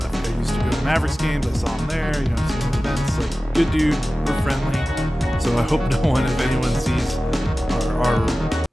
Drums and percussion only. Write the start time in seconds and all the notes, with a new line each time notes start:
0.01 closed hi-hat
0.13 snare
0.24 closed hi-hat
0.48 closed hi-hat
0.60 kick
0.72 snare, closed hi-hat
0.96 kick, closed hi-hat
1.08 closed hi-hat
1.19 closed hi-hat
1.43 kick, closed hi-hat
1.55 kick
1.66 snare, closed hi-hat
1.79 closed hi-hat
1.90 closed hi-hat
2.14 closed hi-hat
2.26 kick
2.37 kick, closed hi-hat
2.49 snare
2.61 closed hi-hat
2.73 kick, closed hi-hat
2.84 snare
2.97 closed hi-hat
3.08 kick, closed hi-hat
3.20 snare
3.32 closed hi-hat
3.55 snare, closed hi-hat
3.68 kick
3.79 closed hi-hat
3.91 snare
4.03 closed hi-hat
4.27 closed hi-hat
4.39 kick
4.50 snare, closed hi-hat
4.74 kick, closed hi-hat
4.86 closed hi-hat
4.97 closed hi-hat
5.21 kick, closed hi-hat
5.33 kick
5.45 snare, closed hi-hat
5.57 closed hi-hat
5.68 closed hi-hat
5.92 closed hi-hat
6.04 kick
6.15 closed hi-hat
6.28 snare
6.39 snare, closed hi-hat
6.51 closed hi-hat
6.63 open hi-hat
6.75 closed hi-hat
6.86 kick, closed hi-hat
6.98 snare
7.10 closed hi-hat
7.33 snare, closed hi-hat
7.46 kick
7.57 closed hi-hat
7.69 snare
7.81 closed hi-hat
8.04 closed hi-hat
8.17 kick
8.28 snare, closed hi-hat
8.52 snare, closed hi-hat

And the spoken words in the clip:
I've, i used to go to Mavericks games. I saw him there. You know, I've seen him at events. Like, good dude. We're friendly. So I hope no one, if anyone sees our our